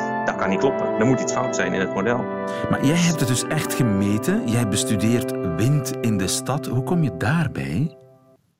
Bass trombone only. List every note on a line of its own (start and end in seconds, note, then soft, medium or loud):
0.00 0.20 C3 medium
0.33 0.74 G2 loud
0.75 1.17 A2 medium
1.18 1.63 B2 medium
1.62 2.06 C3 medium
2.07 2.53 G2 medium
2.54 3.02 A2 medium
3.03 4.04 B2 medium
4.06 7.54 C3 medium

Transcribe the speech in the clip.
dat kan niet kloppen. Er moet iets fout zijn in het model. Maar jij hebt het dus echt gemeten. Jij bestudeert wind in de stad. Hoe kom je daarbij?